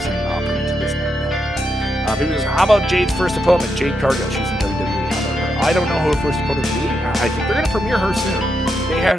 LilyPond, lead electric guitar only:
\new Staff \with { instrumentName = "Lead electric guitar" } { \time 3/4 \key c \major \tempo 4 = 118 d''2~ d''8 f''8 | g''4 e''4 g''4 | a''4 r4. g''8 | a''4 f''4 g''8 a''8~ |
a''2~ a''8 g''8 | a''4. b''8 c'''8 g''8 | }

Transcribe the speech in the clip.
saying, "Oh, bring it to this night, that night." Uh, people say, "How about Jade's first opponent, Jade Cargill? She's in WWE. How about her?" I don't know who her first opponent would be. I think they're going to premiere her soon. They had